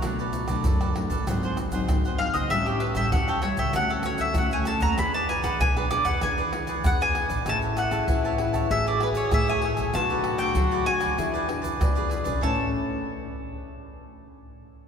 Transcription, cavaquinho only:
\new Staff \with { instrumentName = "Cavaquinho" } { \time 4/4 \key a \major \tempo 4 = 97 <d' a' b' d''>16 <a' b' d''>8 <a' b' d''>16 <d' a' b' d''>16 <a' b' d''>16 r16 <a' b' d''>16 <fis' gis' bis' fis''>16 <gis' bis' fis''>16 r16 <gis' bis' fis''>8 <gis' bis' fis''>16 <fis' gis' bis' fis''>16 <gis' bis' fis''>16 | <g' a' cis'' g''>16 <a' cis'' g''>8 <a' cis'' g''>16 <g' a' cis'' g''>16 <a' cis'' g''>16 r16 <a' cis'' g''>16 <d' a' cis'' fis''>16 <a' cis'' fis''>16 r16 <a' cis'' fis''>8 <a' cis'' fis''>16 <d' a' cis'' fis''>16 <a' cis'' fis''>16 | <e' gis' b' d''>16 <gis' b' d''>8 <gis' b' d''>16 <e' gis' b' d''>16 <gis' b' d''>16 r16 <gis' b' d''>16 <e' gis' b' d''>16 <gis' b' d''>16 r16 <gis' b' d''>8 <gis' b' d''>16 <e' gis' b' d''>16 <gis' b' d''>16 | <gis' cis'' e'' a''>16 <cis'' e'' a''>8 <cis'' e'' a''>16 <gis' cis'' e'' a''>16 <cis'' e'' a''>16 r16 <cis'' e'' a''>16 <fis' a' cis'' e''>16 <a' cis'' e''>16 r16 <cis'' e''>8 <a' cis'' e''>16 <fis' a' cis'' e''>16 <a' cis'' e''>16 |
<d' a' b' d''>16 <a' b' d''>8 <a' b' d''>16 <d' a' b' d''>16 <a' b' d''>16 r16 <a' b' d''>16 <e' gis' b' d''>16 <gis' b' d''>16 r16 <gis' b' d''>8 <gis' b' d''>16 <e' gis' b' d''>16 <gis' b' d''>16 | <gis' cis'' e'' a''>8 r2. r8 | }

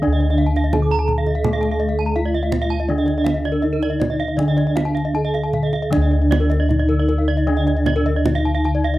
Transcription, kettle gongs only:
<<
  \new Staff \with { instrumentName = "Kettle gongs" } { \time 4/4 \tempo 4 = 79 << { r2. ees'8 r8 | r4 ees'8 r4. ees'8 r8 | r4 ees'8 r4. ees'8 r8 | } \\ { d'2. r4 | d'2. r4 | d'2. r4 | } >> }
  \new Staff \with { instrumentName = "Kettle gongs" } { \clef bass \time 4/4 << { d4 r2. | r2 d2~ | d4 r2. | } \\ { d,1~ | d,2 r2 | d,1 | } >> }
>>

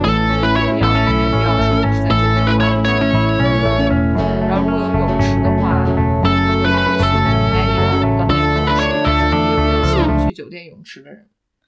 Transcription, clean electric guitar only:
\new Staff \with { instrumentName = "Clean electric guitar" } { \time 4/4 \key a \major \tempo 4 = 116 a,8 cis'8 e'8 b16 cis'16 e'8 cis'8 a8 cis'8 | a,8 cis'8 e'8 b16 cis'16 e'8 cis'8 a8 cis'8 | fis,8 a8 cis'8 a8 cis'8 a8 fis8 a8 | fis,8 a8 cis'8 a8 cis'8 a8 fis8 a8 |
d8 a8 d'8 a8 d'8 a8 f8 a8 | }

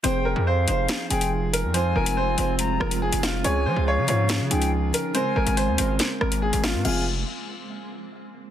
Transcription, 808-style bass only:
\new Staff \with { instrumentName = "808-style bass" } { \clef bass \time 4/4 \key f \minor \tempo 4 = 141 f,,8. f,8. f,,8 r8 f,,4~ f,,16 f,16~ | f,8 f,,4 f,,4 f,,8. f,,8. | des,8 f16 des,8 des16 aes,8. des16 des,4 r8 | r8 aes,,16 aes,,8 ees,16 aes,,8 r8 aes,,8. aes,,8 aes,16 |
f,,4 r2. | }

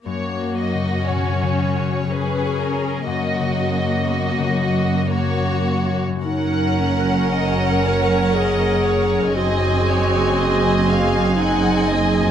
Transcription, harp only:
\new Staff \with { instrumentName = "Harp" } { \time 3/4 \key fis \major \tempo 4 = 59 << { r2. | r2. | <fis, cis' fis' ais'>2. | <fis, bis dis' gis'>2. | } \\ { \tuplet 3/2 { fis,8 cis'8 cis8 b,8 cis8 fis'8 ais'8 fis'8 cis'8 } | \tuplet 3/2 { fis,8 cis8 cis'8 b8 cis8 fis'8 ais'8 fis'8 cis'8~ } | cis'2. | r2. | } >> }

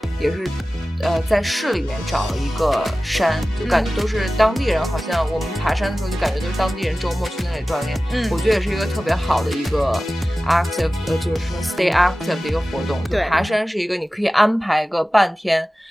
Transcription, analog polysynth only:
\new Staff \with { instrumentName = "Analog polysynth" } { \time 4/4 \key gis \minor \tempo 4 = 106 <gis b e' b'>8 r16 <gis b e' b'>8. r16 <gis b e' b'>8 r16 <gis b e' b'>8 r16 <gis b e' cis''>8 r16 | <gis b dis' fis' b'>8 r16 <gis b dis' fis' b'>8 r16 <gis b dis' fis' b'>8. r8 <gis b dis' fis' ais'>16 r16 <gis b dis' fis' b'>8 r16 | <gis b dis' fis' b'>8 r16 <gis b dis' fis' b'>8 r16 <gis b dis' fis' b'>8. r8 <gis b dis' fis' gis'>16 r16 <gis b dis' fis' b'>8 r16 | <cis' fis' b'>8 r16 <cis' fis' b'>8 r16 <cis' fis' b'>8. r8 <cis' fis' b'>16 r16 <cis' fis' b'>8 r16 |
<e' gis' b'>8 r16 <e' gis' cis''>8 r16 <e' gis' b'>8. r8 <e' gis' b'>16 r16 <e' gis' b'>8 r16 | <gis b e' b'>8. r16 <gis b e' b'>16 r16 <gis b e' b'>4~ <gis b e' b'>16 r4 r16 | }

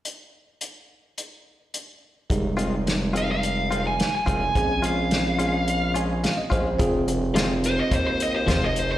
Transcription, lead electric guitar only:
\new Staff \with { instrumentName = "Lead electric guitar" } { \time 4/4 \key f \minor \tempo 4 = 107 r1 | r4. f''16 f''4 aes''8 aes''8.~ | aes''8 f''2 r4. | r4. c''16 ees''16 c''16 c''16 ees''16 c''16 c''16 ees''16 c''16 c''16 | }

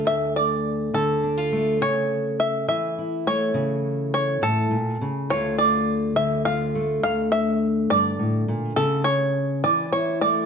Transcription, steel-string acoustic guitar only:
\new Staff \with { instrumentName = "Steel-string acoustic guitar" } { \clef bass \time 6/8 \key d \minor \tempo 4. = 69 << { r2 d'16 f'16 a8 | r2 e'8 a8 | r2. | <d a f'>2 f'8 a8 |
r2. | r2 e'8 a8 | } \\ { d4. d4. | cis4. e4. | cis4. a,8 bes,8 cis8 | d,4. d4. |
d,4. g,8 a,8 bes,8 | cis4. e4. | } >> }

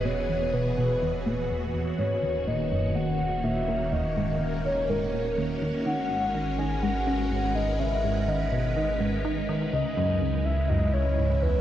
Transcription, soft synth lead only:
\new Staff \with { instrumentName = "Soft synth lead" } { \time 4/4 \key dis \phrygian \tempo 4 = 124 cis''4 b'2~ b'8 r8 | cis''4 dis''4 fis''4 e''4 | dis''4 r8 cis''8 ais'4 r4 | fis''4. gis''8 fis''4. dis''8 |
e''4 dis''2~ dis''8 r8 | dis''4. e''8 dis''8 cis''4 b'8 | }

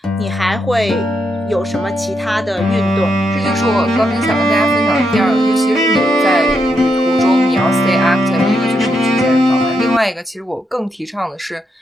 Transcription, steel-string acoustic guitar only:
\new Staff \with { instrumentName = "Steel-string acoustic guitar" } { \time 3/4 \key g \minor \tempo 4 = 72 g,4 <bes d' bes'>4 d'4 | g,4 <bes d' g'>4 bes8 d'8 | a4 <c' f' a'>4 c'8 f'8 | c4 <c' f' g'>4 c'8 f'8 | }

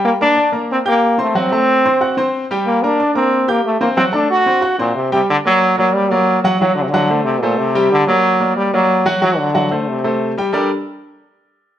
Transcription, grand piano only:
\new Staff \with { instrumentName = "Grand piano" } { \time 4/4 \key g \minor \tempo 4 = 183 <g g' g''>8 <bes bes' bes''>8 <d' d'' d'''>8 <bes bes' bes''>4 <g' g'' g'''>4 <c' c'' c'''>8 | <fis fis' fis''>8 <a a' a''>4 <c' c'' c'''>8 <fis' fis'' fis'''>8 <c' c'' c'''>4 <g g' g''>8~ | <g g' g''>8 <bes bes' bes''>8 <d' d'' d'''>8 <bes bes' bes''>4 <g' g'' g'''>4 <c' c'' c'''>8 | <fis fis' fis''>8 <a a' a''>4 <c' c'' c'''>8 <fis' fis'' fis'''>8 <c' c'' c'''>4 <g g' g''>8 |
r8 <ais ais' d''>4 <ais ais' d''>4 <ais ais' d''>4 <fis fis' fis''>8 | <fis fis' fis''>4 <fis fis' fis''>8 <a a' c''>4 <a a' c''>4 <g g' g''>8~ | <g g' g''>8 <bes bes' d''>4 <bes bes' d''>4 <bes bes' d''>4 <fis fis' fis''>8 | <fis fis' fis''>4 <fis fis' fis''>8 <a a' c''>4 <a a' c''>4 <g g' g''>8 |
<g d' g' a' bes' d''>8 r2. r8 | }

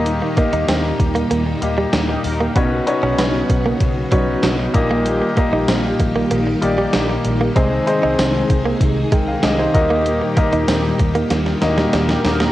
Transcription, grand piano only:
<<
  \new Staff \with { instrumentName = "Grand piano" } { \time 4/4 \key ees \major \tempo 4 = 96 << { r1 | r1 | r1 | r2 r8 <bes' g''>16 <aes' f''>16 <g' ees''>16 <ees' c''>8 r16 |
r1 | } \\ { <bes ees' g' bes' ees''>8 <bes ees' g' bes' ees''>4. r8 <bes ees' g' bes' ees''>4 r8 | <cis' dis' fis' b' cis''>8 <cis' dis' fis' b' cis''>4. r8 <cis' dis' fis' b' cis''>4 <bes ees' g' bes' ees''>8~ | <bes ees' g' bes' ees''>8 <bes ees' g' bes' ees''>4. r8 <bes ees' g' bes' d''>4 r8 | <c' ees' aes' c'' ees''>8 <c' ees' aes' c'' ees''>4. r4. <bes ees' ges' g' bes' ees''>8~ |
<bes ees' ges' g' bes' ees''>8 <bes ees' g' bes' ees''>4. r8 <bes ees' ges' g' bes' ees''>4 r8 | } >> }
  \new Staff \with { instrumentName = "Grand piano" } { \clef bass \time 4/4 \key ees \major ees4 r2. | b,4. r2 bes,8~ | bes,4 r2. | c4. r2 ees8~ |
ees4 r2. | }
>>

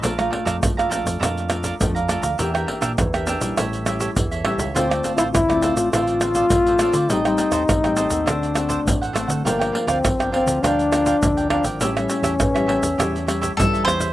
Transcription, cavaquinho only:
\new Staff \with { instrumentName = "Cavaquinho" } { \time 4/4 \key d \minor \tempo 4 = 102 <a' d'' f'' bes''>16 <d'' f'' bes''>16 <a' d'' f'' bes''>16 <a' d'' f'' bes''>16 r16 <d'' f'' bes''>16 <a' d'' f'' bes''>8 <a' d'' f'' bes''>8 <a' d'' f'' bes''>16 <a' d'' f'' bes''>16 r16 <d'' f'' bes''>16 <a' d'' f'' bes''>16 <d'' f'' bes''>16 | <d' bes' e'' g''>16 <bes' e'' g''>16 <d' bes' e'' g''>16 <d' bes' e'' g''>16 r16 <bes' e'' g''>16 <d' bes' e'' g''>8 <g' a' cis'' e''>8 <g' a' cis'' e''>16 <g' a' cis'' e''>16 r16 <a' cis'' e''>16 <g' a' cis'' e''>16 <a' cis'' e''>16 | <f' a' c'' d''>16 <a' c'' d''>16 <f' a' c'' d''>16 <f' a' c'' d''>16 r16 <a' c'' d''>16 <f' a' c'' d''>8 <f' a' c'' d''>8 <f' a' c'' d''>16 <f' a' c'' d''>16 r16 <a' c'' d''>16 <f' a' c'' d''>16 <a' c'' d''>16 | <a' c'' ees'' g''>16 <c'' ees'' g''>16 <a' c'' ees'' g''>16 <a' c'' ees'' g''>16 r16 <c'' ees'' g''>16 <a' c'' ees'' g''>8 <d' a' c'' fis''>8 <d' a' c'' fis''>16 <d' a' c'' fis''>16 r16 <a' c'' fis''>16 <d' a' c'' fis''>16 <a' c'' fis''>16 |
<f' bes' d'' g''>16 <bes' d'' g''>16 <f' bes' d'' g''>16 <f' bes' d'' g''>16 r16 <bes' d'' g''>16 <f' bes' d'' g''>8 <f' bes' d'' g''>8 <f' bes' d'' g''>16 <f' bes' d'' g''>16 r16 <bes' d'' g''>16 <f' bes' d'' g''>16 <bes' d'' g''>16 | <g' a' cis'' e''>16 <a' cis'' e''>16 <g' a' cis'' e''>16 <g' a' cis'' e''>16 r16 <a' cis'' e''>16 <g' a' cis'' e''>8 <g' a' cis'' e''>8 <g' a' cis'' e''>16 <g' a' cis'' e''>16 r16 <a' cis'' e''>16 <g' a' cis'' e''>16 <a' cis'' e''>16 | }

